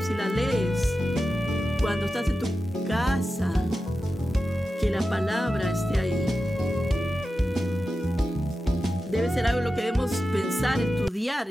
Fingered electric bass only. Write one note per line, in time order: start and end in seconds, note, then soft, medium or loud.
0.00 0.14 F#2 medium
0.35 0.49 C#2 medium
0.51 0.78 A1 medium
0.84 1.10 F#1 medium
1.15 1.29 D#2 medium
1.31 1.44 A#1 medium
1.47 1.61 F1 medium
1.63 1.76 D#1 medium
1.79 2.06 F#1 medium
2.27 2.40 F#2 loud
2.43 2.70 F#2 medium
2.92 3.05 E2 medium
3.07 3.20 F#2 medium
3.40 3.53 F#2 medium
3.55 3.69 E2 medium
3.87 4.01 E1 medium
4.03 4.16 F#1 medium
4.19 4.32 E1 medium
4.35 4.62 F#1 medium
4.83 4.96 F#2 medium
4.99 5.26 F#2 medium
5.47 5.60 C#2 medium
5.63 5.90 A1 medium
5.95 6.22 F#1 medium
6.26 6.40 B1 medium
6.43 6.56 G#1 medium
6.59 6.72 F#1 medium
6.75 6.88 E1 medium
6.91 7.18 F#1 loud
7.39 7.52 F#2 medium
7.55 7.82 F#2 medium
8.04 8.17 F2 medium
8.35 8.49 D2 medium
8.67 8.80 F2 medium
8.83 8.97 F#2 medium
9.15 9.28 F2 medium
9.31 9.45 E1 medium
9.47 9.74 F#1 loud
9.95 10.08 F#2 loud
10.11 10.38 F#2 medium
10.59 10.72 C#2 medium
10.75 11.02 A1 loud